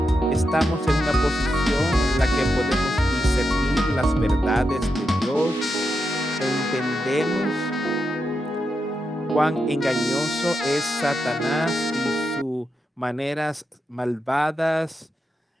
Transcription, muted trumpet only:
0.87 G#4
1.01 F#4
1.46 B4
1.53 A#4
1.93 G#4
2.19 F#4
2.72 G#4
2.98 A#4
5.61 A#4
6.40 G#4
6.79 F#4
7.19 F#4
7.45 D#4
7.72 D#4
9.82 A#4
10.61 G#4
11.00 F#4
11.40 G#4
11.66 A#4
11.92 A#4

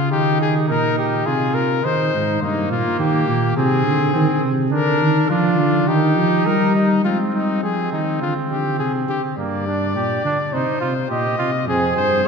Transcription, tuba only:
Already playing: C#3
0.12 D#3
0.70 A#2
1.27 C3
1.85 D#3
2.14 G#2
2.42 G2
2.70 A#2
2.99 D#3
3.28 A#2
3.57 C3
3.86 D3
4.16 D#3
4.43 C3
4.72 D3
5.01 D#3
5.30 F3
5.59 D3
5.88 D#3
6.17 F3
6.47 G3
7.04 G#3
7.34 G3
7.63 F3
7.92 D#3
8.22 D3
8.51 D3
8.79 C3
9.08 D3
9.37 G2
9.95 A#2
10.24 D3
10.53 C3
10.82 C3
11.10 A#2
11.39 C3
11.68 F2
11.97 G2

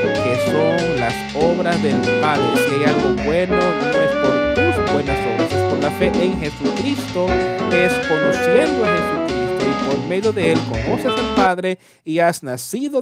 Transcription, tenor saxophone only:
3.49 G#3
3.80 B3
3.93 C#4
4.13 D4
4.56 B3
4.75 G#3
4.87 F#3
5.07 G3
5.38 E3
5.50 F#3
5.82 G3
7.27 F#3
7.58 A3
7.71 B3
8.02 C#4
8.32 B3
8.65 F#3
8.84 G#3
9.15 E3
9.28 F#3
9.46 F#3
9.59 G#3
11.06 A3
11.39 B3

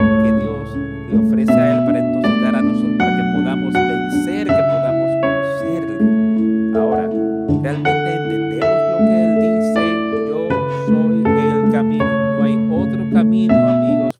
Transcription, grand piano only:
Already playing: C#5
1.48 E5
2.24 D5
3.00 F#5
3.75 F#5
4.49 E5
5.23 C#5
7.85 F#5
8.62 E5
9.76 D5
10.50 B4
11.25 A4
12.00 C#5
13.49 E5

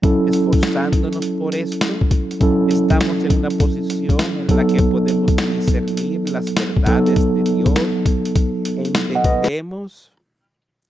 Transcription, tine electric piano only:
0.02 F#3 C#4 E4 A4
2.40 F#3 C#4 E4 A4
4.49 F#3 B3 D#4 A4
6.86 F#3 B3 D#4 A4
9.15 D#5 F#5
9.25 B4 D#5
9.45 B4

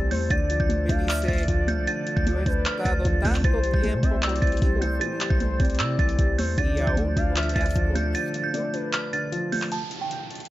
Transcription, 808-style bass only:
Already playing: C2
0.11 E2
0.30 D2
0.60 D2
0.89 D2
1.28 D2
1.48 D2
1.78 C2
2.17 D2
2.46 D2
2.85 D2
3.05 D2
3.25 D2
3.44 C2
3.74 C2
3.93 C3
4.03 C2
4.42 C2
4.62 C2
5.30 C2
5.60 C2
5.79 C3
5.99 C2
6.19 C2
6.38 E2
6.58 D2
6.87 D2
7.17 D2
7.56 D2
7.76 D2

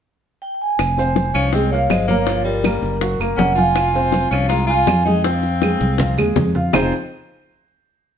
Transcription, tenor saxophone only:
1.34 C#4
1.53 C4
1.72 A#3
1.90 G#3
2.08 A#3
2.44 G3
3.37 C#4
3.55 F4
4.31 C#4
4.49 F4
4.67 F4
5.05 D#4
5.24 C4

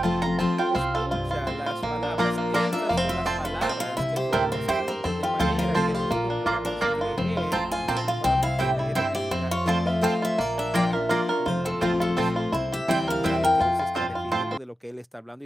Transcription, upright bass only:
Already playing: F1
0.75 C2
1.83 A#1
2.90 F1
3.98 C2
4.33 D2
4.68 E2
5.05 F2
5.39 D2
5.75 C2
6.11 A#1
6.46 A1
6.82 G1
7.18 F1
7.53 A1
7.88 A#1
8.24 C2
9.31 F2
10.39 A#1
11.46 F1
11.81 A1
12.17 A#1
12.53 C2
12.88 D2
13.25 E2
13.60 F2

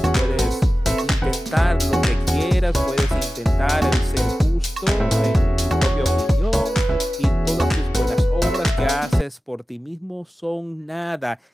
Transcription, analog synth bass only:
0.04 E2
0.39 A1
0.86 A1
1.22 A1
1.57 E2
1.93 E2
2.28 E2
2.75 C#2
3.11 C#2
3.46 E2
3.82 E2
4.17 A1
4.88 A1
5.00 A2
5.11 A2
5.35 E2
5.71 E2
6.06 E2
6.53 C#2
6.89 C#2
7.24 E2
7.60 E2
7.95 A1
8.42 A1
8.78 A1
9.13 E2

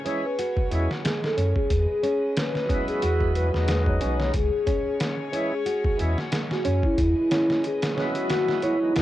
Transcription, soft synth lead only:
0.24 B4
1.24 A4
1.56 G#4
1.90 G#4
2.38 B4
2.88 G#4
3.36 B4
3.87 C#5
4.35 G#4
5.52 G#4
6.51 F#4
6.85 E4
7.17 E4
7.65 G#4
8.15 F#4
8.64 E4

